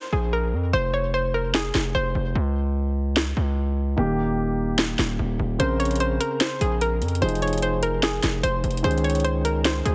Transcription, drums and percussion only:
1.54 snare
1.75 snare
3.17 snare
4.79 snare
4.99 snare
5.60 closed hi-hat
5.80 closed hi-hat
5.85 closed hi-hat
5.91 closed hi-hat
5.96 closed hi-hat
6.00 closed hi-hat
6.21 closed hi-hat
6.41 snare, closed hi-hat
6.61 closed hi-hat
6.81 closed hi-hat
7.02 closed hi-hat
7.08 closed hi-hat
7.15 closed hi-hat
7.22 closed hi-hat
7.29 closed hi-hat
7.35 closed hi-hat
7.42 closed hi-hat
7.47 closed hi-hat
7.53 closed hi-hat
7.58 closed hi-hat
7.62 closed hi-hat
7.83 closed hi-hat
8.03 snare, closed hi-hat
8.23 snare, closed hi-hat
8.44 closed hi-hat
8.64 closed hi-hat
8.71 closed hi-hat
8.77 closed hi-hat
8.84 closed hi-hat
8.91 closed hi-hat
8.98 closed hi-hat
9.04 closed hi-hat
9.10 closed hi-hat
9.15 closed hi-hat
9.20 closed hi-hat
9.25 closed hi-hat
9.45 closed hi-hat
9.65 snare, closed hi-hat
9.85 closed hi-hat

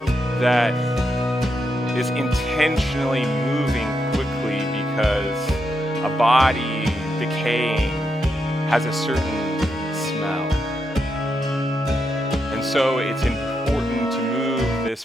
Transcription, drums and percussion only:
0.07 kick, ride
0.52 ride
0.97 ride
1.43 snare, ride
1.88 ride
2.33 kick, ride
2.77 kick, ride
3.23 ride
3.68 ride
4.14 snare, ride
4.59 ride
5.04 kick, ride
5.49 kick, ride
5.95 ride
6.40 ride
6.86 snare, ride
7.33 ride
7.78 kick, ride
8.24 kick, ride
8.71 ride
9.16 ride
9.62 snare, ride
10.07 ride
10.52 kick, ride
10.97 kick, ride
11.42 ride
11.87 ride
12.32 snare, ride
12.78 ride
13.23 kick, ride
13.68 kick, ride
14.13 ride
14.59 ride

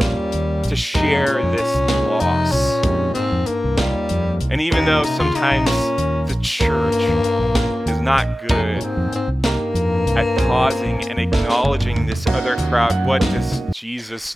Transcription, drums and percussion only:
0.01 kick, snare, closed hi-hat
0.32 closed hi-hat
0.64 closed hi-hat
0.95 kick, closed hi-hat
1.27 closed hi-hat
1.58 closed hi-hat
1.88 snare, closed hi-hat
2.20 closed hi-hat
2.52 closed hi-hat
2.83 kick, closed hi-hat
3.15 closed hi-hat
3.46 closed hi-hat
3.77 kick, snare, closed hi-hat
4.09 closed hi-hat
4.41 closed hi-hat
4.72 kick, closed hi-hat
5.04 closed hi-hat
5.35 closed hi-hat
5.66 snare, closed hi-hat
5.98 closed hi-hat
6.29 closed hi-hat
6.61 kick, closed hi-hat
6.92 closed hi-hat
7.24 closed hi-hat
7.55 kick, snare, closed hi-hat
7.87 closed hi-hat
8.18 closed hi-hat
8.49 kick, closed hi-hat
8.81 closed hi-hat
9.13 closed hi-hat
9.44 snare, closed hi-hat
9.75 closed hi-hat
10.07 closed hi-hat
10.38 kick, closed hi-hat
10.70 closed hi-hat
11.02 closed hi-hat
11.33 kick, snare
11.50 snare
11.65 high tom
11.81 mid tom
11.96 mid tom
12.12 floor tom
12.27 kick, crash, high conga, low conga
12.58 closed hi-hat, low conga
12.89 closed hi-hat, low conga
13.04 low conga
13.21 kick, snare, closed hi-hat, high conga, low conga
13.52 closed hi-hat, low conga
13.69 low conga

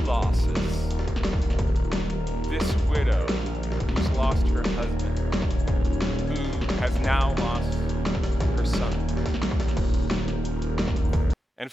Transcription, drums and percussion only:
0.05 closed hi-hat, open hi-hat, shaker
0.14 shaker
0.22 kick, closed hi-hat, shaker
0.39 closed hi-hat, shaker
0.48 shaker
0.56 snare, closed hi-hat, shaker
0.65 snare
0.73 closed hi-hat
0.82 closed hi-hat
0.91 closed hi-hat, shaker
0.99 snare
1.08 kick, closed hi-hat, shaker
1.16 snare
1.25 snare, closed hi-hat, open hi-hat, shaker
1.33 kick
1.42 closed hi-hat, open hi-hat, shaker
1.50 snare, shaker
1.59 kick, closed hi-hat, shaker
1.67 closed hi-hat
1.76 closed hi-hat, shaker
1.84 shaker
1.93 snare, closed hi-hat, shaker
2.10 snare, closed hi-hat
2.27 closed hi-hat, shaker
2.44 closed hi-hat, shaker
2.61 snare, closed hi-hat, shaker
2.70 kick, snare
2.78 closed hi-hat, open hi-hat, shaker
2.87 shaker
2.95 kick, closed hi-hat, shaker
3.12 closed hi-hat, shaker
3.21 shaker
3.29 snare, closed hi-hat, shaker
3.38 snare
3.46 closed hi-hat
3.55 closed hi-hat
3.63 closed hi-hat, shaker
3.72 snare
3.80 kick, closed hi-hat, shaker
3.89 snare
3.97 snare, closed hi-hat, open hi-hat, shaker
4.06 kick
4.14 closed hi-hat, open hi-hat, shaker
4.23 snare, shaker
4.31 kick, closed hi-hat, shaker
4.40 closed hi-hat
4.48 closed hi-hat, shaker
4.57 shaker
4.65 snare, closed hi-hat, shaker
4.82 snare, closed hi-hat
4.99 closed hi-hat, shaker
5.17 closed hi-hat, shaker
5.34 snare, closed hi-hat, shaker
5.42 kick, snare
5.51 closed hi-hat, open hi-hat, shaker
5.59 shaker
5.68 kick, closed hi-hat, shaker
5.85 closed hi-hat, shaker
5.93 shaker
6.02 snare, closed hi-hat, shaker
6.10 snare
6.19 closed hi-hat
6.27 closed hi-hat
6.36 closed hi-hat, shaker
6.44 snare
6.53 kick, closed hi-hat, shaker
6.61 snare
6.70 snare, closed hi-hat, open hi-hat, shaker
6.79 kick
6.87 closed hi-hat, open hi-hat, shaker
6.95 snare, shaker
7.04 kick, closed hi-hat, shaker
7.13 closed hi-hat
7.21 closed hi-hat, shaker
7.30 shaker
7.38 snare, closed hi-hat, shaker
7.55 snare, closed hi-hat
7.72 closed hi-hat, shaker
7.89 closed hi-hat, shaker
8.06 snare, closed hi-hat, shaker
8.15 kick, snare
8.23 snare, closed hi-hat, open hi-hat, shaker
8.32 shaker
8.40 kick, snare, closed hi-hat, shaker
8.57 closed hi-hat, shaker
8.66 shaker
8.75 snare, closed hi-hat, shaker
8.83 snare
8.92 snare, closed hi-hat, shaker
9.00 closed hi-hat
9.09 closed hi-hat, shaker
9.17 snare
9.26 kick, snare, closed hi-hat, shaker
9.34 snare
9.43 snare, closed hi-hat, open hi-hat, shaker
9.51 kick
9.60 snare, closed hi-hat, open hi-hat, shaker
9.68 snare, shaker
9.77 kick, closed hi-hat, crash, shaker
9.85 closed hi-hat
9.94 closed hi-hat, shaker
10.02 shaker
10.11 snare, closed hi-hat, shaker
10.28 snare, closed hi-hat
10.45 closed hi-hat, shaker
10.62 closed hi-hat, shaker
10.79 snare, closed hi-hat, shaker
10.88 kick, snare
10.96 closed hi-hat, open hi-hat, shaker
11.05 shaker
11.13 kick, closed hi-hat, shaker
11.30 closed hi-hat, shaker

